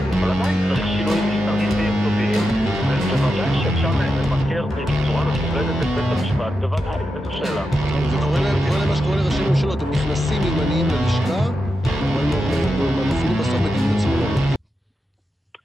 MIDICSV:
0, 0, Header, 1, 6, 480
1, 0, Start_track
1, 0, Key_signature, 4, "minor"
1, 0, Tempo, 632911
1, 1295, Time_signature, 4, 2, 24, 8
1, 11042, End_track
2, 0, Start_track
2, 0, Title_t, "Distorted electric guitar"
2, 0, Program_c, 0, 30
2, 92, Note_on_c, 0, 42, 91
2, 96, Note_on_c, 0, 54, 106
2, 566, Note_off_c, 0, 42, 0
2, 568, Note_off_c, 0, 54, 0
2, 573, Note_on_c, 0, 44, 102
2, 577, Note_on_c, 0, 56, 108
2, 1886, Note_off_c, 0, 44, 0
2, 1888, Note_off_c, 0, 56, 0
2, 1892, Note_on_c, 0, 45, 85
2, 1895, Note_on_c, 0, 57, 99
2, 2006, Note_off_c, 0, 45, 0
2, 2008, Note_off_c, 0, 57, 0
2, 2012, Note_on_c, 0, 43, 106
2, 2018, Note_on_c, 0, 55, 102
2, 2126, Note_off_c, 0, 43, 0
2, 2129, Note_off_c, 0, 55, 0
2, 2134, Note_on_c, 0, 37, 85
2, 2136, Note_on_c, 0, 49, 109
2, 2247, Note_off_c, 0, 37, 0
2, 2248, Note_off_c, 0, 49, 0
2, 2256, Note_on_c, 0, 42, 100
2, 2260, Note_on_c, 0, 54, 102
2, 2368, Note_off_c, 0, 42, 0
2, 2370, Note_off_c, 0, 54, 0
2, 2371, Note_on_c, 0, 37, 91
2, 2375, Note_on_c, 0, 49, 113
2, 2486, Note_off_c, 0, 37, 0
2, 2488, Note_off_c, 0, 49, 0
2, 2490, Note_on_c, 0, 43, 91
2, 2494, Note_on_c, 0, 55, 92
2, 2606, Note_off_c, 0, 43, 0
2, 2607, Note_off_c, 0, 55, 0
2, 2611, Note_on_c, 0, 37, 91
2, 2616, Note_on_c, 0, 49, 114
2, 2726, Note_off_c, 0, 37, 0
2, 2728, Note_off_c, 0, 49, 0
2, 2735, Note_on_c, 0, 40, 107
2, 2740, Note_on_c, 0, 52, 101
2, 2968, Note_off_c, 0, 40, 0
2, 2971, Note_off_c, 0, 52, 0
2, 2974, Note_on_c, 0, 37, 89
2, 2980, Note_on_c, 0, 49, 111
2, 3208, Note_off_c, 0, 37, 0
2, 3211, Note_off_c, 0, 49, 0
2, 3216, Note_on_c, 0, 37, 84
2, 3220, Note_on_c, 0, 49, 94
2, 3329, Note_off_c, 0, 37, 0
2, 3331, Note_off_c, 0, 49, 0
2, 3341, Note_on_c, 0, 37, 67
2, 3531, Note_off_c, 0, 37, 0
2, 3698, Note_on_c, 0, 38, 97
2, 3702, Note_on_c, 0, 50, 106
2, 4050, Note_off_c, 0, 38, 0
2, 4052, Note_off_c, 0, 50, 0
2, 4058, Note_on_c, 0, 40, 88
2, 4064, Note_on_c, 0, 52, 102
2, 4411, Note_off_c, 0, 40, 0
2, 4414, Note_off_c, 0, 52, 0
2, 4416, Note_on_c, 0, 47, 87
2, 4420, Note_on_c, 0, 59, 100
2, 4650, Note_off_c, 0, 47, 0
2, 4652, Note_off_c, 0, 59, 0
2, 4778, Note_on_c, 0, 37, 67
2, 4971, Note_off_c, 0, 37, 0
2, 5851, Note_on_c, 0, 38, 78
2, 5856, Note_on_c, 0, 50, 90
2, 6330, Note_off_c, 0, 38, 0
2, 6332, Note_off_c, 0, 50, 0
2, 6337, Note_on_c, 0, 37, 88
2, 6343, Note_on_c, 0, 49, 107
2, 6573, Note_off_c, 0, 37, 0
2, 6576, Note_off_c, 0, 49, 0
2, 6576, Note_on_c, 0, 38, 92
2, 6581, Note_on_c, 0, 50, 95
2, 7053, Note_off_c, 0, 38, 0
2, 7056, Note_off_c, 0, 50, 0
2, 7061, Note_on_c, 0, 37, 90
2, 7067, Note_on_c, 0, 49, 93
2, 7175, Note_off_c, 0, 37, 0
2, 7178, Note_off_c, 0, 49, 0
2, 7189, Note_on_c, 0, 37, 60
2, 7379, Note_off_c, 0, 37, 0
2, 7546, Note_on_c, 0, 38, 99
2, 7551, Note_on_c, 0, 50, 94
2, 7898, Note_off_c, 0, 38, 0
2, 7901, Note_off_c, 0, 50, 0
2, 7905, Note_on_c, 0, 40, 91
2, 7908, Note_on_c, 0, 52, 92
2, 8258, Note_off_c, 0, 40, 0
2, 8260, Note_off_c, 0, 52, 0
2, 8261, Note_on_c, 0, 47, 93
2, 8265, Note_on_c, 0, 59, 107
2, 8496, Note_off_c, 0, 47, 0
2, 8498, Note_off_c, 0, 59, 0
2, 8622, Note_on_c, 0, 37, 72
2, 8816, Note_off_c, 0, 37, 0
2, 8977, Note_on_c, 0, 38, 93
2, 8984, Note_on_c, 0, 50, 96
2, 9094, Note_off_c, 0, 38, 0
2, 9097, Note_off_c, 0, 50, 0
2, 9100, Note_on_c, 0, 37, 83
2, 9103, Note_on_c, 0, 49, 99
2, 9216, Note_off_c, 0, 37, 0
2, 9217, Note_off_c, 0, 49, 0
2, 9226, Note_on_c, 0, 38, 74
2, 9231, Note_on_c, 0, 50, 83
2, 9338, Note_off_c, 0, 38, 0
2, 9341, Note_off_c, 0, 50, 0
2, 9349, Note_on_c, 0, 44, 72
2, 9351, Note_on_c, 0, 56, 85
2, 9460, Note_off_c, 0, 44, 0
2, 9461, Note_off_c, 0, 56, 0
2, 9464, Note_on_c, 0, 40, 86
2, 9468, Note_on_c, 0, 52, 117
2, 9577, Note_off_c, 0, 40, 0
2, 9579, Note_off_c, 0, 52, 0
2, 9588, Note_on_c, 0, 42, 88
2, 9590, Note_on_c, 0, 54, 98
2, 9699, Note_off_c, 0, 42, 0
2, 9700, Note_off_c, 0, 54, 0
2, 9705, Note_on_c, 0, 37, 93
2, 9708, Note_on_c, 0, 49, 97
2, 9937, Note_off_c, 0, 37, 0
2, 9939, Note_off_c, 0, 49, 0
2, 9942, Note_on_c, 0, 40, 102
2, 9945, Note_on_c, 0, 52, 102
2, 10056, Note_off_c, 0, 40, 0
2, 10057, Note_off_c, 0, 52, 0
2, 10059, Note_on_c, 0, 45, 87
2, 10065, Note_on_c, 0, 57, 89
2, 10174, Note_off_c, 0, 45, 0
2, 10177, Note_off_c, 0, 57, 0
2, 10181, Note_on_c, 0, 47, 98
2, 10186, Note_on_c, 0, 59, 107
2, 10295, Note_off_c, 0, 47, 0
2, 10297, Note_off_c, 0, 59, 0
2, 10304, Note_on_c, 0, 43, 83
2, 10309, Note_on_c, 0, 55, 95
2, 10416, Note_off_c, 0, 43, 0
2, 10418, Note_off_c, 0, 55, 0
2, 10421, Note_on_c, 0, 44, 98
2, 10425, Note_on_c, 0, 56, 102
2, 10654, Note_off_c, 0, 44, 0
2, 10656, Note_off_c, 0, 56, 0
2, 10660, Note_on_c, 0, 40, 78
2, 10667, Note_on_c, 0, 52, 101
2, 10773, Note_off_c, 0, 40, 0
2, 10776, Note_off_c, 0, 52, 0
2, 10777, Note_on_c, 0, 37, 95
2, 10781, Note_on_c, 0, 49, 91
2, 10886, Note_off_c, 0, 37, 0
2, 10893, Note_off_c, 0, 49, 0
2, 10895, Note_on_c, 0, 37, 77
2, 10901, Note_on_c, 0, 49, 89
2, 11005, Note_off_c, 0, 37, 0
2, 11013, Note_off_c, 0, 49, 0
2, 11014, Note_on_c, 0, 37, 71
2, 11042, Note_off_c, 0, 37, 0
2, 11042, End_track
3, 0, Start_track
3, 0, Title_t, "Picked electric bass"
3, 0, Program_c, 1, 34
3, 0, Note_on_c, 1, 25, 99
3, 80, Note_off_c, 1, 25, 0
3, 97, Note_on_c, 1, 30, 85
3, 546, Note_off_c, 1, 30, 0
3, 576, Note_on_c, 1, 32, 96
3, 1865, Note_off_c, 1, 32, 0
3, 1895, Note_on_c, 1, 33, 94
3, 2006, Note_off_c, 1, 33, 0
3, 2017, Note_on_c, 1, 31, 90
3, 2127, Note_off_c, 1, 31, 0
3, 2138, Note_on_c, 1, 25, 83
3, 2248, Note_off_c, 1, 25, 0
3, 2256, Note_on_c, 1, 30, 106
3, 2367, Note_off_c, 1, 30, 0
3, 2375, Note_on_c, 1, 25, 108
3, 2486, Note_off_c, 1, 25, 0
3, 2496, Note_on_c, 1, 31, 84
3, 2607, Note_off_c, 1, 31, 0
3, 2616, Note_on_c, 1, 25, 100
3, 2727, Note_off_c, 1, 25, 0
3, 2732, Note_on_c, 1, 28, 83
3, 2957, Note_off_c, 1, 28, 0
3, 2976, Note_on_c, 1, 25, 101
3, 3199, Note_off_c, 1, 25, 0
3, 3216, Note_on_c, 1, 25, 91
3, 3328, Note_off_c, 1, 25, 0
3, 3340, Note_on_c, 1, 25, 80
3, 3561, Note_off_c, 1, 25, 0
3, 3697, Note_on_c, 1, 26, 100
3, 4032, Note_off_c, 1, 26, 0
3, 4059, Note_on_c, 1, 28, 89
3, 4393, Note_off_c, 1, 28, 0
3, 4418, Note_on_c, 1, 35, 79
3, 4641, Note_off_c, 1, 35, 0
3, 4779, Note_on_c, 1, 25, 82
3, 5002, Note_off_c, 1, 25, 0
3, 5861, Note_on_c, 1, 26, 91
3, 6312, Note_off_c, 1, 26, 0
3, 6339, Note_on_c, 1, 25, 80
3, 6564, Note_off_c, 1, 25, 0
3, 6584, Note_on_c, 1, 26, 90
3, 7034, Note_off_c, 1, 26, 0
3, 7064, Note_on_c, 1, 25, 94
3, 7176, Note_off_c, 1, 25, 0
3, 7183, Note_on_c, 1, 25, 81
3, 7407, Note_off_c, 1, 25, 0
3, 7547, Note_on_c, 1, 26, 104
3, 7881, Note_off_c, 1, 26, 0
3, 7908, Note_on_c, 1, 28, 86
3, 8242, Note_off_c, 1, 28, 0
3, 8269, Note_on_c, 1, 35, 82
3, 8491, Note_off_c, 1, 35, 0
3, 8631, Note_on_c, 1, 25, 83
3, 8851, Note_off_c, 1, 25, 0
3, 8988, Note_on_c, 1, 26, 90
3, 9098, Note_off_c, 1, 26, 0
3, 9110, Note_on_c, 1, 25, 84
3, 9219, Note_off_c, 1, 25, 0
3, 9234, Note_on_c, 1, 26, 96
3, 9341, Note_off_c, 1, 26, 0
3, 9347, Note_on_c, 1, 32, 102
3, 9457, Note_off_c, 1, 32, 0
3, 9468, Note_on_c, 1, 28, 104
3, 9578, Note_off_c, 1, 28, 0
3, 9588, Note_on_c, 1, 30, 94
3, 9698, Note_off_c, 1, 30, 0
3, 9711, Note_on_c, 1, 25, 89
3, 9930, Note_off_c, 1, 25, 0
3, 9944, Note_on_c, 1, 28, 88
3, 10055, Note_off_c, 1, 28, 0
3, 10065, Note_on_c, 1, 33, 107
3, 10175, Note_off_c, 1, 33, 0
3, 10183, Note_on_c, 1, 35, 96
3, 10294, Note_off_c, 1, 35, 0
3, 10305, Note_on_c, 1, 31, 88
3, 10415, Note_off_c, 1, 31, 0
3, 10421, Note_on_c, 1, 32, 80
3, 10644, Note_off_c, 1, 32, 0
3, 10662, Note_on_c, 1, 28, 103
3, 10773, Note_off_c, 1, 28, 0
3, 10777, Note_on_c, 1, 25, 94
3, 10890, Note_off_c, 1, 25, 0
3, 10899, Note_on_c, 1, 25, 83
3, 11011, Note_off_c, 1, 25, 0
3, 11042, End_track
4, 0, Start_track
4, 0, Title_t, "Muted distorted electric guitar strokes"
4, 4660, Note_on_c, 9, 29, 62
4, 4736, Note_off_c, 9, 29, 0
4, 8500, Note_on_c, 9, 29, 57
4, 8576, Note_off_c, 9, 29, 0
4, 11042, End_track
5, 0, Start_track
5, 0, Title_t, "Muted picked electric bass strokes"
5, 4661, Note_on_c, 9, 29, 34
5, 4737, Note_off_c, 9, 29, 0
5, 8515, Note_on_c, 9, 29, 36
5, 8591, Note_off_c, 9, 29, 0
5, 11042, End_track
6, 0, Start_track
6, 0, Title_t, "Drums"
6, 96, Note_on_c, 9, 36, 119
6, 172, Note_off_c, 9, 36, 0
6, 333, Note_on_c, 9, 53, 77
6, 409, Note_off_c, 9, 53, 0
6, 576, Note_on_c, 9, 36, 97
6, 652, Note_off_c, 9, 36, 0
6, 813, Note_on_c, 9, 53, 73
6, 834, Note_on_c, 9, 38, 116
6, 889, Note_off_c, 9, 53, 0
6, 910, Note_off_c, 9, 38, 0
6, 1196, Note_on_c, 9, 38, 40
6, 1272, Note_off_c, 9, 38, 0
6, 1295, Note_on_c, 9, 53, 78
6, 1296, Note_on_c, 9, 36, 120
6, 1371, Note_off_c, 9, 36, 0
6, 1371, Note_off_c, 9, 53, 0
6, 1771, Note_on_c, 9, 53, 81
6, 1792, Note_on_c, 9, 38, 122
6, 1847, Note_off_c, 9, 53, 0
6, 1868, Note_off_c, 9, 38, 0
6, 1894, Note_on_c, 9, 36, 94
6, 1970, Note_off_c, 9, 36, 0
6, 2273, Note_on_c, 9, 38, 75
6, 2349, Note_off_c, 9, 38, 0
6, 2390, Note_on_c, 9, 38, 69
6, 2466, Note_off_c, 9, 38, 0
6, 2489, Note_on_c, 9, 48, 68
6, 2565, Note_off_c, 9, 48, 0
6, 2612, Note_on_c, 9, 48, 68
6, 2688, Note_off_c, 9, 48, 0
6, 2731, Note_on_c, 9, 47, 88
6, 2807, Note_off_c, 9, 47, 0
6, 2852, Note_on_c, 9, 45, 81
6, 2928, Note_off_c, 9, 45, 0
6, 2974, Note_on_c, 9, 43, 106
6, 3050, Note_off_c, 9, 43, 0
6, 3093, Note_on_c, 9, 43, 102
6, 3169, Note_off_c, 9, 43, 0
6, 3211, Note_on_c, 9, 43, 87
6, 3216, Note_on_c, 9, 36, 108
6, 3287, Note_off_c, 9, 43, 0
6, 3292, Note_off_c, 9, 36, 0
6, 3334, Note_on_c, 9, 43, 85
6, 3410, Note_off_c, 9, 43, 0
6, 3569, Note_on_c, 9, 43, 99
6, 3644, Note_off_c, 9, 43, 0
6, 3696, Note_on_c, 9, 36, 116
6, 3772, Note_off_c, 9, 36, 0
6, 3938, Note_on_c, 9, 43, 82
6, 4014, Note_off_c, 9, 43, 0
6, 4058, Note_on_c, 9, 36, 111
6, 4134, Note_off_c, 9, 36, 0
6, 4176, Note_on_c, 9, 43, 96
6, 4252, Note_off_c, 9, 43, 0
6, 4416, Note_on_c, 9, 47, 68
6, 4419, Note_on_c, 9, 36, 102
6, 4492, Note_off_c, 9, 47, 0
6, 4495, Note_off_c, 9, 36, 0
6, 4536, Note_on_c, 9, 43, 90
6, 4536, Note_on_c, 9, 47, 84
6, 4611, Note_off_c, 9, 43, 0
6, 4611, Note_off_c, 9, 47, 0
6, 4655, Note_on_c, 9, 47, 79
6, 4676, Note_on_c, 9, 38, 76
6, 4731, Note_off_c, 9, 47, 0
6, 4752, Note_off_c, 9, 38, 0
6, 4773, Note_on_c, 9, 43, 82
6, 4773, Note_on_c, 9, 47, 77
6, 4849, Note_off_c, 9, 43, 0
6, 4849, Note_off_c, 9, 47, 0
6, 5137, Note_on_c, 9, 43, 82
6, 5138, Note_on_c, 9, 36, 113
6, 5213, Note_off_c, 9, 43, 0
6, 5214, Note_off_c, 9, 36, 0
6, 5254, Note_on_c, 9, 43, 92
6, 5330, Note_off_c, 9, 43, 0
6, 5497, Note_on_c, 9, 43, 88
6, 5573, Note_off_c, 9, 43, 0
6, 5642, Note_on_c, 9, 38, 88
6, 5718, Note_off_c, 9, 38, 0
6, 5743, Note_on_c, 9, 43, 68
6, 5819, Note_off_c, 9, 43, 0
6, 5858, Note_on_c, 9, 43, 88
6, 5860, Note_on_c, 9, 36, 112
6, 5934, Note_off_c, 9, 43, 0
6, 5936, Note_off_c, 9, 36, 0
6, 6101, Note_on_c, 9, 43, 94
6, 6177, Note_off_c, 9, 43, 0
6, 6336, Note_on_c, 9, 47, 74
6, 6339, Note_on_c, 9, 36, 100
6, 6412, Note_off_c, 9, 47, 0
6, 6415, Note_off_c, 9, 36, 0
6, 6457, Note_on_c, 9, 43, 78
6, 6457, Note_on_c, 9, 47, 77
6, 6533, Note_off_c, 9, 43, 0
6, 6533, Note_off_c, 9, 47, 0
6, 6580, Note_on_c, 9, 47, 82
6, 6600, Note_on_c, 9, 38, 82
6, 6655, Note_off_c, 9, 47, 0
6, 6676, Note_off_c, 9, 38, 0
6, 6701, Note_on_c, 9, 43, 82
6, 6701, Note_on_c, 9, 47, 75
6, 6777, Note_off_c, 9, 43, 0
6, 6777, Note_off_c, 9, 47, 0
6, 7062, Note_on_c, 9, 43, 87
6, 7063, Note_on_c, 9, 36, 108
6, 7138, Note_off_c, 9, 36, 0
6, 7138, Note_off_c, 9, 43, 0
6, 7185, Note_on_c, 9, 43, 83
6, 7261, Note_off_c, 9, 43, 0
6, 7427, Note_on_c, 9, 43, 103
6, 7503, Note_off_c, 9, 43, 0
6, 7547, Note_on_c, 9, 36, 122
6, 7622, Note_off_c, 9, 36, 0
6, 7789, Note_on_c, 9, 43, 93
6, 7865, Note_off_c, 9, 43, 0
6, 7907, Note_on_c, 9, 36, 101
6, 7983, Note_off_c, 9, 36, 0
6, 8027, Note_on_c, 9, 43, 87
6, 8103, Note_off_c, 9, 43, 0
6, 8267, Note_on_c, 9, 36, 94
6, 8267, Note_on_c, 9, 47, 74
6, 8342, Note_off_c, 9, 36, 0
6, 8343, Note_off_c, 9, 47, 0
6, 8389, Note_on_c, 9, 43, 87
6, 8389, Note_on_c, 9, 47, 69
6, 8464, Note_off_c, 9, 43, 0
6, 8464, Note_off_c, 9, 47, 0
6, 8509, Note_on_c, 9, 47, 87
6, 8529, Note_on_c, 9, 38, 77
6, 8585, Note_off_c, 9, 47, 0
6, 8605, Note_off_c, 9, 38, 0
6, 8628, Note_on_c, 9, 43, 77
6, 8628, Note_on_c, 9, 47, 78
6, 8704, Note_off_c, 9, 43, 0
6, 8704, Note_off_c, 9, 47, 0
6, 8987, Note_on_c, 9, 36, 104
6, 8988, Note_on_c, 9, 43, 92
6, 9063, Note_off_c, 9, 36, 0
6, 9063, Note_off_c, 9, 43, 0
6, 9109, Note_on_c, 9, 43, 88
6, 9185, Note_off_c, 9, 43, 0
6, 9345, Note_on_c, 9, 43, 84
6, 9346, Note_on_c, 9, 36, 117
6, 9421, Note_off_c, 9, 43, 0
6, 9422, Note_off_c, 9, 36, 0
6, 9490, Note_on_c, 9, 38, 91
6, 9566, Note_off_c, 9, 38, 0
6, 9584, Note_on_c, 9, 43, 74
6, 9585, Note_on_c, 9, 36, 93
6, 9660, Note_off_c, 9, 43, 0
6, 9661, Note_off_c, 9, 36, 0
6, 9705, Note_on_c, 9, 43, 89
6, 9781, Note_off_c, 9, 43, 0
6, 9942, Note_on_c, 9, 43, 94
6, 9943, Note_on_c, 9, 36, 115
6, 10018, Note_off_c, 9, 43, 0
6, 10019, Note_off_c, 9, 36, 0
6, 10181, Note_on_c, 9, 47, 76
6, 10257, Note_off_c, 9, 47, 0
6, 10303, Note_on_c, 9, 43, 81
6, 10303, Note_on_c, 9, 47, 77
6, 10379, Note_off_c, 9, 43, 0
6, 10379, Note_off_c, 9, 47, 0
6, 10442, Note_on_c, 9, 38, 63
6, 10517, Note_off_c, 9, 38, 0
6, 10544, Note_on_c, 9, 48, 58
6, 10620, Note_off_c, 9, 48, 0
6, 10658, Note_on_c, 9, 45, 85
6, 10734, Note_off_c, 9, 45, 0
6, 10778, Note_on_c, 9, 43, 98
6, 10854, Note_off_c, 9, 43, 0
6, 10898, Note_on_c, 9, 36, 112
6, 10898, Note_on_c, 9, 43, 92
6, 10973, Note_off_c, 9, 43, 0
6, 10974, Note_off_c, 9, 36, 0
6, 11015, Note_on_c, 9, 43, 91
6, 11042, Note_off_c, 9, 43, 0
6, 11042, End_track
0, 0, End_of_file